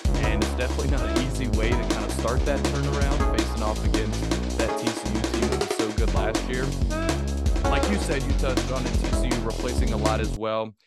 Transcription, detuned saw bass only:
\new Staff \with { instrumentName = "Detuned saw bass" } { \clef bass \time 4/4 \key fis \dorian \tempo 4 = 162 cis,4. cis,4. gis,,4~ | gis,,4. cis,8 cis,8 cis,4. | b,,4. b,,8 a,,4. b,,8~ | b,,8 r4 b,,4 cis,8 r4 |
fis,,4. fis,,4. cis,4~ | cis,4. fis,,8 fis,,8 fis,,4. | e,,4. e,,8 cis,4. e,,8 | }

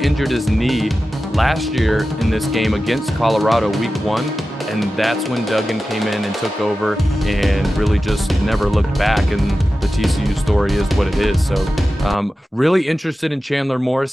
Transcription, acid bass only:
\new Staff \with { instrumentName = "Acid bass" } { \clef bass \time 4/4 \tempo 4 = 138 r16 des16 ees16 r16 ees16 des16 ees16 ees16 g16 ees16 des16 g16 r16 des16 ees16 r16 | ees16 des16 ees16 ees16 g16 ees16 des16 g16 r16 des16 ees16 r16 ees16 des16 ees16 ees16 | g16 ees16 des16 g16 r16 des16 ees16 r16 ees16 des16 ees16 ees16 g16 ees16 des16 g16 | r16 des16 ees16 r16 ees16 des16 ees16 ees16 g16 ees16 bes16 ees'16 r4 |
r16 des16 ees16 r16 ees16 des16 ees16 ees16 g16 ees16 des16 g16 r16 des16 ees16 r16 | ees16 des16 ees16 ees16 g16 ees16 des16 g16 r16 des16 ees16 r16 ees16 des16 ees16 ees16 | g16 ees16 des16 g16 r16 des16 ees16 r16 ees16 des16 ees16 ees16 g16 ees16 des16 g16 | }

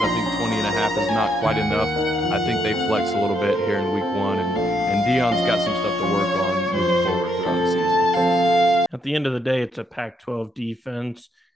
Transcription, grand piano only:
\new Staff \with { instrumentName = "Grand piano" } { \time 3/4 \key bes \minor \tempo 4 = 82 \tuplet 3/2 { bes,,8 des'8 f'8 bes'8 des''8 f''8 ees,8 bes8 <ees' bes'>8 } | \tuplet 3/2 { f,8 a8 c'8 f'8 a'8 c''8 f'8 c'8 a8 } | bes,,4 <f des' f'>4 <f des' f'>4 | f,4 <f c' a'>4 <f c' a'>4 | }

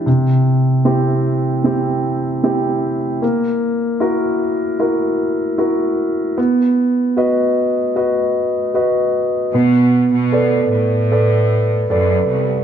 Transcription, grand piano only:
\new Staff \with { instrumentName = "Grand piano" } { \time 4/4 \key b \phrygian \tempo 4 = 76 c4 <c' e' g'>4 <c' e' g'>4 <c' e' g'>4 | ais4 <e' fis' ais'>4 <e' fis' ais'>4 <e' fis' ais'>4 | b4 <fis' b' dis''>4 <fis' b' dis''>4 <fis' b' dis''>4 | b4 <a' b' d''>4 <a' b' d''>4 <a' b' d''>4 | }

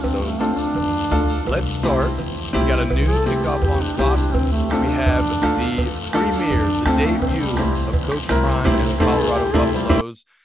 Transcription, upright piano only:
\new Staff \with { instrumentName = "Upright piano" } { \time 4/4 \key c \mixolydian \tempo 4 = 167 r4 <d' f' a'>8 r4. <d' f' a'>8 r8 | r4 <c' e' g'>8 r4. <c' e' g'>8 r8 | r4 <c' e' g'>8 r4. <c' e' g'>8 r8 | r4 <d' f' a'>8 r4. <d' f' a'>8 r8 |
r4 <d' f' a'>8 r4. <d' f' a'>8 r8 | r4 <c' e' g'>8 r4. <c' e' bes'>8 r8 | <c' e' g'>8 r8 <c' e' g'>8 r4 <c' e' g'>8 r8 <c' e' g'>8 | }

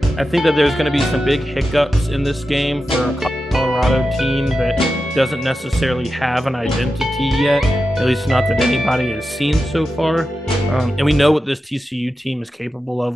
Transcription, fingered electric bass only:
\new Staff \with { instrumentName = "Fingered electric bass" } { \clef bass \time 12/8 \key a \dorian \tempo 4. = 63 d,4 d,8 a,,4. a,,4. d,4. | a,,4 a,,8 e,4. e,4. a,,4. | g,,4 g,,8 d,4. d,4. g,,4. | }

